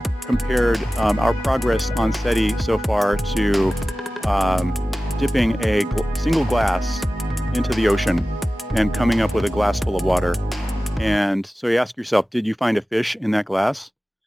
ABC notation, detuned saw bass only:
X:1
M:4/4
L:1/16
Q:"Swing 16ths" 1/4=172
K:G#m
V:1 name="Detuned saw bass" clef=bass
z3 D,,,3 G,,,8- G,,, z | G,,,6 G,,,8- G,,, z | z3 D,,,3 G,,,4 D,,,2 z4 | G,,,6 G,,,8- G,,, z |
z3 D,,,3 G,,,8- G,,, z | G,,,6 G,,,8- G,,, z | z3 D,,,3 G,,,4 B,,,6 | G,,,6 G,,,8- G,,, z |]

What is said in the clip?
compared um, our progress on SETI so far to um, dipping a gl- single glass into the ocean and coming up with a glass full of water. And so you ask yourself, did you find a fish in that glass?